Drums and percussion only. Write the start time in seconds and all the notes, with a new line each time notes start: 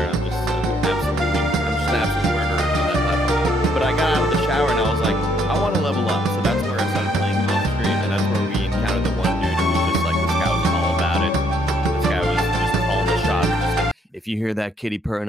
0.13 pandeiro
0.31 pandeiro
0.47 pandeiro
0.64 pandeiro
0.83 pandeiro
1.02 pandeiro
1.17 pandeiro
1.34 pandeiro
1.54 pandeiro
1.72 pandeiro
1.88 pandeiro
2.04 pandeiro
2.24 pandeiro
2.43 pandeiro
2.58 pandeiro
2.75 pandeiro
2.94 pandeiro
3.12 pandeiro
3.28 pandeiro
3.45 pandeiro
3.64 pandeiro
3.82 pandeiro
3.98 pandeiro
4.15 pandeiro
4.34 pandeiro
4.52 pandeiro
4.68 pandeiro
4.85 pandeiro
5.04 pandeiro
5.23 pandeiro
5.39 pandeiro
5.56 pandeiro
5.75 pandeiro
5.93 pandeiro
6.09 pandeiro
6.26 pandeiro
6.45 pandeiro
6.63 pandeiro
6.79 pandeiro
6.95 pandeiro
7.15 pandeiro
7.33 pandeiro
7.48 pandeiro
7.65 pandeiro
7.84 pandeiro
8.03 pandeiro
8.18 pandeiro
8.35 pandeiro
8.54 pandeiro
8.72 pandeiro
8.88 pandeiro
9.05 pandeiro
9.24 pandeiro
9.43 pandeiro
9.59 pandeiro
9.75 pandeiro
9.95 pandeiro
10.13 pandeiro
10.29 pandeiro
10.46 pandeiro
10.65 pandeiro
10.83 pandeiro
10.99 pandeiro
11.15 pandeiro
11.34 pandeiro
11.53 pandeiro
11.68 pandeiro
11.85 pandeiro
12.04 pandeiro
12.23 pandeiro
12.38 pandeiro
12.55 pandeiro
12.74 pandeiro
12.92 pandeiro
13.08 pandeiro
13.24 pandeiro
13.43 pandeiro
13.61 pandeiro
13.77 pandeiro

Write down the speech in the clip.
and I'm just uh, absolutely, I'm just an absolute murderer on that platform. But I got out of the shower and I was like, I want to level up. So that's where I started playing off stream, and that's where we encountered the one dude who was just like, this guy was all about it. This guy was just calling the shots, just like, if you hear that kitty purring